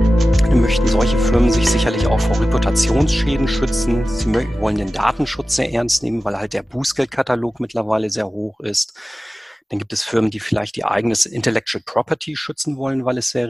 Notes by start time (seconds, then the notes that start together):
Already playing: A3 E4 B4 C5
0.00 A1
0.20 shaker
0.34 kick, shaker
0.67 E1
0.87 shaker
1.01 shaker
1.34 kick
1.54 A1, shaker
1.67 A1, cross-stick, shaker
2.00 A1, mid tom
2.20 shaker
2.34 shaker
2.87 shaker
3.00 A1, kick, shaker
3.34 E1
3.54 shaker
3.59 D5
3.67 shaker
4.20 A1, kick, shaker
4.34 cross-stick, shaker
4.67 kick
4.87 E1, shaker
5.00 shaker
5.34 A1
5.54 shaker
5.67 kick, shaker
6.01 E1
6.20 shaker
6.34 shaker
6.67 kick
6.87 A1, shaker
7.00 A1, cross-stick, shaker
7.34 A1, mid tom
7.53 shaker
7.67 E1, shaker
7.87 kick
8.20 shaker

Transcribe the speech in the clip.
dann möchten solche Firmen sich sicherlich auch vor Reputationsschäden schützen. Sie wollen den Datenschutz sehr ernst nehmen, weil halt der Bußgeldkatalog mittlerweile sehr hoch ist. Dann gibt es Firmen, die vielleicht ihr eigenes Intellectual Property schützen wollen, weil es sehr